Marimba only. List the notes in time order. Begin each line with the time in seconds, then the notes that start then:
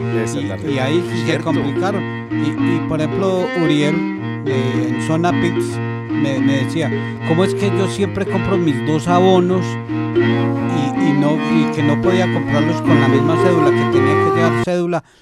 0.12 F4
0.67 G#4
0.94 F4
1.49 C#4
1.76 F4
2.31 D#4
2.58 C#4
3.12 G4
3.66 F4
3.93 D#4
4.46 G4
4.75 D#4
5.29 C#4
5.56 F4
6.10 D#4
6.37 C#4
6.92 G#4
7.45 G4
7.72 F4
8.27 G#4
8.53 F4
9.08 C#4
9.35 F4
9.89 D#4
10.16 F4
10.96 C#4
11.50 A#3
12.04 F4
12.59 D#4
12.85 C#4
13.12 G#4
13.39 G4
13.66 F4
13.93 F4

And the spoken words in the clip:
Esa y, es la y ahí sí se complicaron. Y, y por ejemplo, Uriel, eh, en Zona Pits, me, me decía, ¿cómo es que yo siempre compro mis dos abonos y, y, no, y que no podía comprarlos con la misma cédula, que tenía que llevar cédula